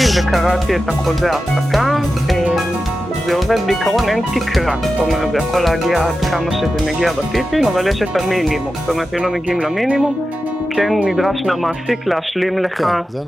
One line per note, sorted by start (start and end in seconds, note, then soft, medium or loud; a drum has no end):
0.04 0.80 C#2 loud
0.04 0.10 G#5 medium
0.04 kick loud
0.04 closed hi-hat medium
0.04 low conga medium
0.11 0.17 G#5 medium
0.18 0.37 E4 medium
0.18 0.37 G#4 medium
0.18 0.38 C#5 medium
0.18 0.25 G#5 medium
0.26 0.32 G#5 medium
0.34 0.92 E5 medium
0.34 cross-stick medium
0.34 closed hi-hat medium
0.34 low conga medium
0.48 0.57 E4 medium
0.48 0.57 G#4 medium
0.48 0.57 C#5 medium
0.48 closed hi-hat medium
0.48 high conga medium
0.61 0.79 E4 medium
0.61 0.79 G#4 medium
0.61 0.80 C#5 medium
0.61 kick medium
0.61 closed hi-hat medium
0.77 high conga medium
0.89 1.15 C#2 medium
0.89 1.15 E4 medium
0.89 1.15 G#4 medium
0.89 1.16 C#5 medium
0.89 0.99 E5 medium
0.89 closed hi-hat medium
0.89 low conga medium
1.00 1.07 E5 medium
1.05 1.12 E5 medium
1.05 cross-stick medium
1.05 closed hi-hat medium
1.14 1.21 E5 medium
1.18 kick loud
1.18 closed hi-hat medium
1.22 1.28 E5 medium
1.29 1.35 E5 medium
1.29 cross-stick medium
1.33 1.41 E4 medium
1.33 1.41 G#4 medium
1.33 1.41 C#5 medium
1.33 1.43 E5 medium
1.46 1.96 C#3 medium
1.46 1.64 E4 medium
1.46 1.64 G#4 medium
1.46 1.64 C#5 medium
1.46 1.99 F#5 medium
1.46 closed hi-hat medium
1.61 closed hi-hat medium
1.74 1.92 E4 medium
1.74 1.92 G#4 medium
1.74 1.92 C#5 medium
1.74 kick medium
1.74 cross-stick medium
1.74 closed hi-hat medium
2.03 2.27 C#2 medium
2.03 2.28 E4 medium
2.03 2.28 G#4 medium
2.03 2.28 C#5 medium
2.03 closed hi-hat medium
2.03 low conga medium
2.17 cross-stick medium
2.17 closed hi-hat medium
2.29 3.04 F#2 loud
2.29 2.42 F#5 loud
2.29 kick loud
2.29 closed hi-hat medium
2.29 low conga medium
2.45 2.61 F#4 medium
2.45 2.62 A#4 medium
2.45 2.62 C#5 medium
2.57 3.10 G#5 loud
2.57 cross-stick medium
2.57 closed hi-hat medium
2.57 low conga medium
2.72 2.81 F#4 medium
2.72 2.81 A#4 medium
2.72 2.81 C#5 medium
2.72 closed hi-hat medium
2.72 high conga medium
2.86 3.04 F#4 medium
2.86 3.04 A#4 medium
2.86 3.04 E5 medium
2.86 kick medium
2.86 closed hi-hat medium
3.01 high conga medium
3.11 3.39 F#2 medium
3.11 3.40 D#5 medium
3.11 3.71 E5 medium
3.11 closed hi-hat medium
3.11 low conga medium
3.16 3.40 F#4 medium
3.16 3.40 A#4 medium
3.29 cross-stick medium
3.29 closed hi-hat medium
3.42 kick loud
3.42 closed hi-hat medium
3.57 3.65 F#4 medium
3.57 3.65 A#4 medium
3.57 3.66 E5 medium
3.57 cross-stick medium
3.68 4.20 F#3 medium
3.68 3.88 F#4 medium
3.68 3.88 A#4 medium
3.68 3.88 C#5 medium
3.68 3.84 F#5 loud
3.68 closed hi-hat medium
3.82 4.22 A#5 loud
3.82 closed hi-hat medium
3.98 4.16 F#4 medium
3.98 4.16 A#4 medium
3.98 4.16 C#5 medium
3.98 kick medium
3.98 cross-stick medium
3.98 closed hi-hat medium
4.23 4.51 C#2 medium
4.23 4.52 F#4 medium
4.23 4.52 A#4 medium
4.23 4.52 C#5 medium
4.23 6.45 B5 loud
4.23 closed hi-hat loud
4.23 low conga medium
4.41 cross-stick medium
4.41 closed hi-hat medium
4.55 5.28 B1 loud
4.55 kick loud
4.55 closed hi-hat medium
4.55 low conga medium
4.69 4.86 D#4 medium
4.69 4.86 F#4 medium
4.69 4.86 B4 medium
4.82 5.28 D#5 loud
4.82 cross-stick medium
4.82 closed hi-hat medium
4.82 high conga medium
4.82 low conga medium
4.97 5.05 D#4 medium
4.97 5.05 F#4 medium
4.97 5.06 A#4 loud
4.97 closed hi-hat medium
4.97 high conga medium
5.10 5.28 D#4 medium
5.10 5.28 F#4 medium
5.10 5.28 B4 medium
5.10 kick medium
5.10 closed hi-hat medium
5.26 high conga medium
5.32 5.41 A#4 medium
5.39 5.63 B1 medium
5.39 5.64 D#4 medium
5.39 5.65 F#4 medium
5.39 5.93 B4 loud
5.39 5.65 B4 medium
5.39 closed hi-hat medium
5.39 low conga medium
5.54 cross-stick medium
5.54 closed hi-hat medium
5.67 kick loud
5.67 closed hi-hat medium
5.67 high conga medium
5.81 5.89 D#4 medium
5.81 5.90 F#4 medium
5.81 5.90 C#5 medium
5.81 cross-stick medium
5.94 6.21 D#2 medium
5.94 6.12 D#4 medium
5.94 6.12 F#4 medium
5.94 6.13 A#4 medium
5.94 6.10 B4 medium
5.94 closed hi-hat medium
6.08 6.52 C#5 medium
6.08 closed hi-hat medium
6.22 6.48 C#2 medium
6.22 6.40 D#4 medium
6.22 6.40 F#4 medium
6.22 6.41 B4 medium
6.22 kick medium
6.22 snare medium
6.50 6.77 B1 medium
6.50 6.76 D#4 medium
6.50 6.77 F#4 medium
6.50 6.77 B4 medium
6.50 6.79 D#5 medium
6.50 mid tom loud
6.50 low conga medium
6.65 floor tom medium
6.65 high conga medium
6.78 7.17 B1 medium
6.78 kick loud
6.78 crash loud
6.93 7.10 D#4 medium
6.93 7.10 F#4 medium
6.93 7.10 B4 medium
7.07 cross-stick medium
7.07 closed hi-hat medium
7.21 7.34 B1 medium
7.21 7.30 D#4 medium
7.21 7.30 F#4 medium
7.21 7.30 G#4 medium
7.21 closed hi-hat medium
7.21 high conga medium
7.21 low conga medium
7.34 7.52 D#4 medium
7.34 7.52 F#4 medium
7.34 7.52 C#5 medium
7.34 kick medium
7.34 closed hi-hat medium
7.52 8.12 B1 medium
7.63 7.89 D#4 medium
7.63 7.89 F#4 medium
7.63 7.89 B4 medium
7.63 cross-stick medium
7.63 closed hi-hat medium
7.63 high conga medium
7.63 low conga medium
7.78 closed hi-hat medium
7.91 kick medium
7.91 closed hi-hat medium
7.91 high conga medium
8.06 8.14 D#4 medium
8.06 8.14 F#4 medium
8.06 8.15 B4 medium
8.19 8.45 B2 medium
8.19 8.37 D#4 medium
8.19 8.38 F#4 medium
8.19 8.38 B4 medium
8.19 cross-stick medium
8.19 closed hi-hat medium
8.34 closed hi-hat medium
8.34 high conga medium
8.46 8.97 B1 medium
8.46 8.65 D#4 medium
8.46 8.65 F#4 medium
8.46 8.66 B4 medium
8.46 kick medium
8.46 closed hi-hat medium
8.75 9.01 D#4 medium
8.75 9.01 F#4 medium
8.75 9.02 B4 medium
8.75 cross-stick medium
8.75 closed hi-hat medium
8.75 low conga medium
8.89 closed hi-hat medium
9.03 9.42 B1 medium
9.18 9.35 D#4 medium
9.18 9.35 F#4 medium
9.18 9.35 B4 medium
9.46 10.46 B2 medium
9.46 9.55 D#4 medium
9.46 9.55 F#4 medium
9.46 9.56 B4 medium
9.60 9.78 D#4 medium
9.60 9.78 F#4 medium
9.60 9.79 B4 medium
9.89 10.18 B3 medium
9.89 10.15 D#4 medium
9.89 10.15 F#4 soft
9.89 10.15 B4 medium
10.17 10.42 D#4 medium
10.32 10.40 D#4 medium
10.32 10.40 F#4 medium
10.32 10.41 B4 medium
10.43 10.51 D#4 medium
10.43 10.63 D#4 medium
10.43 10.64 F#4 medium
10.47 10.64 B4 medium
10.52 10.59 D#4 medium
10.60 11.22 F#2 medium
10.60 10.67 D#4 medium
10.68 10.73 D#4 medium
10.74 10.91 D#4 medium
10.74 10.82 D#4 medium
10.74 10.92 F#4 medium
10.74 10.92 B4 medium
10.83 10.89 D#4 medium
10.91 10.98 D#4 medium
10.99 11.07 D#4 medium
10.99 11.28 D#4 medium
10.99 11.28 F#4 medium
10.99 11.28 B4 medium
11.17 11.29 C#4 medium
11.30 11.68 C2 medium
11.30 12.14 C4 medium
11.44 11.61 D#4 medium
11.44 11.62 G#4 medium
11.44 11.62 C5 medium
11.73 12.14 C3 medium
11.73 11.81 D#4 medium
11.73 11.82 G#4 soft
11.73 11.82 C5 medium
11.86 12.04 D#4 medium
11.86 12.04 G#4 medium
11.86 12.05 A#4 medium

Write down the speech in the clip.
שאלתי וקראתי את החוזה ההפסקה. זה עובד בעיקרון, אין תקרה. זאת אומרת, זה יכול להגיע עד כמה שזה מגיע בטיפים, אבל יש את המינימום. זאת אומרת, אם לא מגיעים למינימום, כן נדרש מהמעסיק להשלים לך כן, מכיסו.